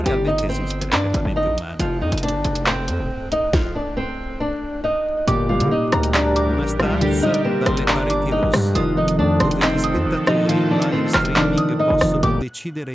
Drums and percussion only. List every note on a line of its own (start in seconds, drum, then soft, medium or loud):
0.06 closed hi-hat medium
0.38 closed hi-hat medium
0.71 closed hi-hat medium
0.81 closed hi-hat medium
0.93 clap loud
0.93 closed hi-hat medium
1.14 closed hi-hat medium
1.58 closed hi-hat medium
1.80 closed hi-hat loud
2.12 closed hi-hat medium
2.17 closed hi-hat medium
2.23 closed hi-hat medium
2.28 closed hi-hat medium
2.44 closed hi-hat medium
2.55 closed hi-hat medium
2.66 clap loud
2.88 closed hi-hat medium
3.32 closed hi-hat medium
3.53 kick loud
3.53 snare medium
5.27 closed hi-hat loud
5.60 closed hi-hat medium
5.92 cross-stick loud
5.92 closed hi-hat medium
6.03 closed hi-hat medium
6.14 clap loud
6.36 closed hi-hat medium
6.80 cross-stick loud
6.80 closed hi-hat medium
7.01 closed hi-hat medium
7.34 closed hi-hat medium
7.66 cross-stick medium
7.66 closed hi-hat medium
7.77 closed hi-hat medium
7.88 clap loud
7.88 closed hi-hat medium
8.10 closed hi-hat medium
8.53 cross-stick loud
8.53 closed hi-hat medium
8.75 closed hi-hat loud
9.08 closed hi-hat medium
9.40 cross-stick medium
9.40 closed hi-hat medium
9.51 closed hi-hat medium
9.62 clap loud
9.84 closed hi-hat medium
10.27 cross-stick loud
10.27 closed hi-hat medium
10.49 closed hi-hat loud
10.82 closed hi-hat medium
11.14 cross-stick medium
11.14 clap medium
11.14 closed hi-hat medium
11.25 closed hi-hat medium
11.36 clap loud
11.36 closed hi-hat medium
11.58 closed hi-hat medium
12.01 cross-stick loud
12.01 closed hi-hat medium
12.23 closed hi-hat loud